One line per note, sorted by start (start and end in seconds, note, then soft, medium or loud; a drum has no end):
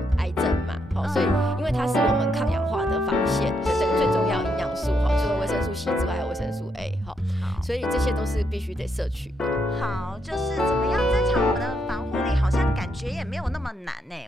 0.00 0.10 B1 medium
0.12 0.50 D#2 medium
0.37 0.49 G3 medium
0.37 0.49 B3 medium
0.37 0.49 D4 medium
0.37 0.49 E4 medium
0.37 0.49 A4 medium
0.52 0.89 E2 medium
0.91 1.28 F#2 loud
1.16 1.28 G3 medium
1.16 1.28 B3 medium
1.16 1.28 D4 medium
1.16 1.28 E4 medium
1.16 1.28 F#4 medium
1.29 1.67 G2 medium
1.29 1.55 D4 medium
1.57 1.73 F#3 medium
1.68 2.06 B2 loud
1.68 1.94 B3 medium
1.94 2.06 G3 medium
1.94 2.07 A#3 medium
1.94 2.07 C#4 medium
1.94 2.11 D4 loud
1.94 2.07 E4 medium
1.94 2.07 G4 loud
2.07 2.46 A2 medium
2.07 2.33 C#4 loud
2.34 2.52 D4 medium
2.47 2.85 E2 loud
2.47 2.73 E4 medium
2.74 3.22 G4 loud
2.86 3.10 D2 medium
3.12 3.62 G3 medium
3.12 3.62 A#3 medium
3.12 3.62 C#4 medium
3.12 3.62 E4 medium
3.12 3.62 A4 medium
3.12 muted upright bass stroke soft
3.25 3.49 C#2 loud
3.51 muted upright bass stroke soft
3.65 4.03 D2 medium
3.65 4.32 F#3 medium
3.65 4.32 A4 loud
3.90 4.41 F#3 medium
3.90 4.41 C#4 medium
3.90 4.41 D4 medium
3.90 4.41 E4 medium
3.90 4.41 A4 medium
4.03 4.42 A1 medium
4.31 4.43 D3 medium
4.31 4.44 F#4 medium
4.43 4.67 C#2 medium
4.43 4.85 C#3 medium
4.43 4.84 E4 medium
4.69 muted upright bass stroke soft
4.82 5.20 B1 medium
4.82 5.08 A2 medium
4.82 5.08 D4 medium
5.09 5.58 A2 medium
5.09 5.58 D4 medium
5.22 5.60 A1 medium
5.48 5.60 A3 medium
5.48 5.60 C4 medium
5.48 5.60 E4 medium
5.48 5.60 G4 medium
5.48 5.60 B4 medium
5.60 5.98 E2 medium
5.87 5.93 A2 medium
5.87 5.99 A3 medium
5.87 5.93 C4 medium
5.87 5.99 C4 medium
5.87 5.99 E4 medium
5.87 5.99 F#4 medium
5.87 5.99 B4 medium
5.99 6.38 D2 medium
5.99 6.61 A2 medium
5.99 6.62 C4 medium
6.39 6.77 A2 medium
6.79 7.03 G2 medium
7.05 muted upright bass stroke soft
7.18 7.56 F#2 medium
7.57 7.95 E2 medium
7.83 8.33 A3 medium
7.83 8.33 D4 medium
7.83 8.33 E4 medium
7.83 8.33 G4 medium
7.83 8.33 B4 medium
7.96 8.35 C#2 medium
8.36 8.74 D2 medium
8.76 9.13 B1 medium
9.14 9.52 C#2 medium
9.39 9.90 A3 medium
9.39 9.90 C#4 medium
9.39 9.90 F4 medium
9.39 9.90 G#4 medium
9.39 9.90 B4 medium
9.55 9.92 A1 medium
9.93 10.31 F#1 medium
10.32 10.70 C#2 medium
10.32 10.56 E3 medium
10.32 10.56 G4 medium
10.57 10.94 F#3 medium
10.57 11.07 A3 medium
10.57 11.08 C#4 medium
10.57 11.08 E4 medium
10.57 11.08 F#4 medium
10.57 11.08 A4 medium
10.57 10.95 A4 medium
10.71 11.09 B1 medium
10.98 11.38 F#3 medium
10.98 11.40 B4 loud
11.11 11.49 A1 medium
11.36 11.54 F#3 medium
11.36 11.48 A#3 medium
11.36 11.48 D4 medium
11.36 11.48 F4 medium
11.36 11.49 G4 medium
11.36 11.49 A4 medium
11.36 11.53 A4 medium
11.51 11.89 G1 medium
11.51 12.29 A#2 medium
11.51 12.29 D4 medium
11.89 12.27 D2 medium
12.13 12.26 A#3 medium
12.13 12.27 D4 medium
12.13 12.27 E4 medium
12.13 12.27 G4 medium
12.13 12.27 C5 medium
12.29 12.67 C2 medium
12.53 12.66 A#3 medium
12.53 12.66 D4 medium
12.53 12.66 E4 medium
12.53 12.66 G4 medium
12.53 12.66 A#4 medium
12.67 12.80 G2 medium
12.80 12.93 E2 medium
12.94 13.06 C2 medium
13.07 13.45 F#2 medium
13.46 13.69 E2 medium